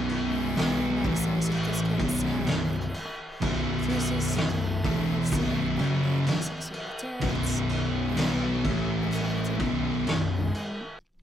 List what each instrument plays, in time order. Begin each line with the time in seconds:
Already playing: picked electric bass B0, distorted electric guitar B1 F#2 B2
0.09 crash
0.57 picked electric bass B1, distorted electric guitar B2 F#3 B3, snare, crash
1.04 picked electric bass A1, distorted electric guitar A2 E3 A3, kick, crash
1.52 crash
1.99 picked electric bass B0, distorted electric guitar B1 F#2 B2, kick, crash
2.25 snare
2.47 picked electric bass B0, distorted electric guitar B1 F#2, snare, crash
2.94 crash
3.42 picked electric bass B0, distorted electric guitar B1 F#2 B2, kick, crash
3.90 crash
4.36 picked electric bass B0, distorted electric guitar B1 F#2, snare, crash
4.84 picked electric bass E1, distorted electric guitar E2 B2 E3, kick, crash
5.32 picked electric bass B0, distorted electric guitar B1 F#2 B2, kick, crash
5.79 picked electric bass F#1, distorted electric guitar F#2 C#3 F#3, crash
6.27 muted picked electric bass stroke, muted distorted electric guitar stroke, snare, crash
6.74 crash
7.21 picked electric bass B0, distorted electric guitar B1 F#2 B2, kick, crash
7.69 crash
8.16 picked electric bass B1, distorted electric guitar B2 F#3 B3, snare, crash
8.65 picked electric bass A1, distorted electric guitar A2 E3 A3, kick, crash
9.12 crash
9.59 picked electric bass B0, distorted electric guitar B1 F#2 B2, kick, crash
10.06 picked electric bass B0, distorted electric guitar B1 F#2, snare, crash
10.55 crash